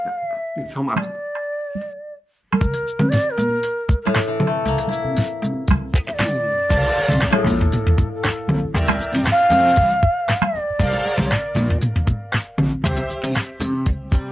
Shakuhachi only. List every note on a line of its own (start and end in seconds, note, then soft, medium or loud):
0.00 0.20 F5 medium
0.18 0.71 E5 medium
0.89 1.00 E5 soft
0.98 2.14 D5 medium
2.53 3.11 A#4 medium
3.09 3.32 D5 loud
3.31 4.01 A#4 medium
4.02 4.09 A#4 soft
4.07 5.29 A4 medium
6.07 6.15 E5 medium
6.14 7.34 D5 loud
7.35 8.09 A4 medium
8.15 8.68 A4 medium
9.32 10.46 F5 loud
10.44 11.23 D5 medium
11.23 11.79 D5 medium